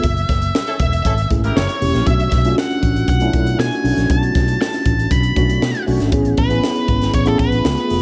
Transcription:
0.00 0.24 F#1 loud
0.00 0.79 E5 loud
0.00 kick loud
0.00 closed hi-hat medium
0.17 closed hi-hat soft
0.29 0.50 F#1 medium
0.29 kick loud
0.29 snare soft
0.29 closed hi-hat medium
0.42 closed hi-hat medium
0.55 snare loud
0.67 0.75 C#4 loud
0.67 0.75 E4 loud
0.67 0.75 A4 loud
0.67 closed hi-hat medium
0.80 1.00 E1 medium
0.80 1.27 E5 medium
0.80 kick loud
0.80 closed hi-hat medium
0.93 closed hi-hat soft
1.05 1.26 G#1 loud
1.05 1.13 C#4 loud
1.05 1.14 E4 loud
1.05 1.13 A4 loud
1.05 kick loud
1.05 closed hi-hat loud
1.18 closed hi-hat medium
1.30 1.51 G#1 medium
1.30 1.56 A3 medium
1.30 1.56 C#4 medium
1.30 1.56 E4 medium
1.30 1.56 G#4 medium
1.30 kick loud
1.30 closed hi-hat medium
1.44 1.80 E4 loud
1.44 1.80 G4 medium
1.44 1.80 A#4 loud
1.44 closed hi-hat medium
1.56 1.66 F#1 loud
1.56 2.07 C#5 medium
1.56 snare loud
1.69 closed hi-hat medium
1.80 1.92 E1 medium
1.80 1.99 A#3 medium
1.80 1.99 C#4 medium
1.80 1.99 E4 medium
1.80 1.99 G4 medium
1.80 open hi-hat medium
1.94 2.05 A#1 loud
1.94 snare soft
1.94 closed hi-hat medium
2.06 2.27 B1 loud
2.06 2.33 A3 medium
2.06 2.34 C#4 medium
2.06 2.34 D4 medium
2.06 2.34 F#4 medium
2.06 2.54 E5 medium
2.06 kick loud
2.06 closed hi-hat medium
2.20 closed hi-hat soft
2.32 2.53 B1 medium
2.32 kick loud
2.32 snare soft
2.32 closed hi-hat medium
2.44 2.98 A3 medium
2.44 2.99 C#4 medium
2.44 2.99 D4 medium
2.44 2.51 F4 medium
2.44 closed hi-hat medium
2.52 3.02 F#4 medium
2.58 3.08 F#5 medium
2.58 snare loud
2.70 closed hi-hat medium
2.83 3.03 A1 loud
2.83 kick medium
2.83 closed hi-hat medium
2.96 closed hi-hat soft
3.08 3.29 B1 medium
3.08 3.56 F#5 medium
3.08 kick medium
3.08 closed hi-hat medium
3.20 3.48 A3 medium
3.20 3.48 C#4 medium
3.20 3.48 D4 medium
3.20 3.48 E4 medium
3.20 closed hi-hat medium
3.33 3.54 B1 medium
3.33 kick loud
3.33 closed hi-hat medium
3.47 closed hi-hat medium
3.58 3.69 B2 loud
3.58 3.76 A3 medium
3.58 3.77 C#4 medium
3.58 3.77 D4 medium
3.58 3.77 F#4 medium
3.58 4.07 G#5 medium
3.58 snare loud
3.72 closed hi-hat medium
3.84 3.94 B1 medium
3.84 4.55 A3 medium
3.84 4.56 C#4 medium
3.84 4.56 D4 medium
3.84 4.56 F#4 medium
3.84 open hi-hat medium
3.97 4.07 A#1 medium
3.97 snare soft
3.97 closed hi-hat medium
4.10 4.30 B1 loud
4.10 4.60 A5 loud
4.10 kick loud
4.10 closed hi-hat loud
4.23 closed hi-hat soft
4.35 4.56 B1 medium
4.35 kick loud
4.35 snare soft
4.35 closed hi-hat medium
4.48 closed hi-hat medium
4.61 5.13 A5 loud
4.61 snare loud
4.73 snare soft
4.73 closed hi-hat medium
4.86 5.06 A1 medium
4.86 kick loud
4.86 closed hi-hat medium
4.99 closed hi-hat soft
5.11 5.32 B1 loud
5.11 5.83 B5 loud
5.11 kick loud
5.11 closed hi-hat loud
5.23 closed hi-hat soft
5.36 5.57 B1 medium
5.36 5.72 A3 medium
5.36 5.72 C#4 medium
5.36 5.72 D4 medium
5.36 5.72 F#4 medium
5.36 kick loud
5.36 closed hi-hat medium
5.49 closed hi-hat medium
5.62 5.72 B2 loud
5.62 snare loud
5.75 closed hi-hat medium
5.86 5.98 B1 loud
5.86 6.04 A3 medium
5.86 6.05 C#4 medium
5.86 6.05 D4 medium
5.86 6.05 F#4 loud
5.86 open hi-hat medium
6.00 6.10 G#1 medium
6.00 snare soft
6.00 closed hi-hat soft
6.12 6.33 A1 loud
6.12 6.39 B3 medium
6.12 6.39 C#4 medium
6.12 6.39 E4 medium
6.12 6.39 G#4 medium
6.12 kick loud
6.12 closed hi-hat medium
6.25 closed hi-hat soft
6.37 6.58 A1 medium
6.37 7.10 B4 loud
6.37 kick loud
6.37 closed hi-hat medium
6.50 7.04 B3 medium
6.50 7.04 C#4 medium
6.50 7.04 E4 medium
6.50 7.04 G#4 medium
6.50 closed hi-hat soft
6.64 snare loud
6.76 closed hi-hat medium
6.88 7.09 G#1 medium
6.88 kick loud
6.88 closed hi-hat medium
7.02 snare soft
7.02 closed hi-hat soft
7.13 7.34 A1 loud
7.13 7.27 C#5 loud
7.13 kick loud
7.13 closed hi-hat medium
7.26 7.53 B3 medium
7.26 7.53 C#4 medium
7.26 7.53 E4 medium
7.26 7.54 G#4 medium
7.26 7.39 A4 medium
7.26 closed hi-hat soft
7.39 7.60 A1 medium
7.39 8.01 B4 medium
7.39 kick loud
7.39 closed hi-hat medium
7.52 closed hi-hat medium
7.64 7.75 C#2 loud
7.64 7.82 A3 medium
7.64 7.82 B3 medium
7.64 7.83 F4 medium
7.64 7.83 G#4 medium
7.64 snare loud
7.77 closed hi-hat medium
7.89 8.01 F1 medium
7.89 8.01 A3 medium
7.89 8.01 B3 medium
7.89 8.01 F4 medium
7.89 8.01 G#4 medium
7.89 open hi-hat medium

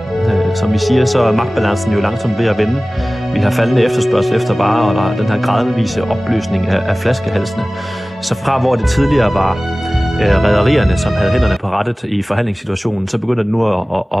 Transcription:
0.09 0.78 F#1 soft
0.09 2.93 F#2 soft
0.09 0.80 A4 medium
0.09 5.84 C#5 soft
0.09 2.93 E5 soft
0.09 5.84 F#5 soft
0.81 1.36 G#4 medium
1.37 1.54 F#4 medium
1.52 2.25 E4 medium
2.97 3.66 B1 soft
2.97 5.85 B2 soft
2.97 3.66 B3 medium
2.97 5.89 D#5 soft
2.97 taiko soft
3.70 4.41 F#4 medium
4.44 5.16 D#4 medium
5.16 5.88 B3 medium
5.88 6.59 F#1 soft
5.88 8.59 F#2 soft
5.88 8.47 A3 medium
5.88 8.59 C#5 soft
5.88 8.62 E5 soft
5.88 6.54 F#5 soft
6.61 7.31 E5 soft
7.35 8.09 B5 medium
8.10 8.84 A5 soft
8.81 11.57 E1 soft
8.81 11.57 E2 soft
8.81 9.09 E3 soft
8.81 11.57 G#3 soft
8.81 11.57 E4 soft
8.81 9.09 G#4 soft
8.81 9.52 B4 medium
8.81 9.58 B4 medium
8.81 9.09 B4 soft
8.81 9.53 B5 medium
8.81 taiko medium
8.81 impact medium
9.55 10.28 F#5 medium
9.55 10.27 F#6 medium
9.94 taiko medium
10.27 10.53 E3 soft
10.27 10.54 G#4 soft
10.27 10.54 B4 soft
10.27 11.00 E5 soft
10.27 11.01 E5 soft
10.27 11.01 E6 medium
10.27 taiko medium
10.84 taiko medium
10.99 11.57 D#5 medium
10.99 11.57 D#6 medium
11.38 taiko medium

